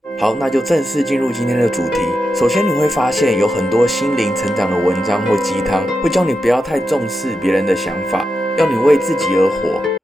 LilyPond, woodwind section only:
\new Staff \with { instrumentName = "Woodwind section" } { \clef bass \time 4/4 \key c \major \tempo 4 = 144 << { c''1~ | c''1~ | c''1~ | c''1 |
c''1~ | c''1 | } \\ { <c g e'>1~ | <c g e'>1 | <a, g c'>1~ | <a, g c'>1 |
<c g e'>1~ | <c g e'>1 | } >> }